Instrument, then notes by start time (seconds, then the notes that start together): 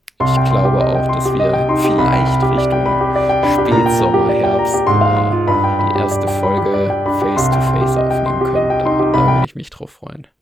grand piano
0.20 C2 C6
0.37 G5
0.51 C6
0.65 G4
0.81 D#5
0.95 G5
1.09 C6
1.25 G4
1.40 D#5
1.53 G5
1.68 D#4 C6
1.84 G4
1.98 C2 B5
2.13 G5
2.27 B5
2.42 G4
2.58 D5
2.72 G5
2.86 B5
3.01 G4
3.16 D5
3.29 G5
3.43 D4 B5
3.58 G4
3.71 A#2 A#5
3.86 G5
3.99 A#5
4.14 G4
4.29 D5
4.44 G5
4.59 A#5
4.74 G4
4.87 G#2 C6
5.01 F5
5.17 C6
5.32 F4
5.48 G2 B5
5.64 G5
5.79 B5
5.95 G4
6.11 D5
6.27 G5
6.43 B5
6.58 G4
6.74 D5
6.90 G5
7.06 D4 B5
7.22 G4
7.36 C2 C6
7.52 G5
7.66 C6
7.81 G4
7.97 D#5
8.11 G5
8.26 C6
8.41 G4
8.55 D#5
8.70 G5
8.85 D#4 C6
8.99 G4
9.14 C2 B5
9.28 G5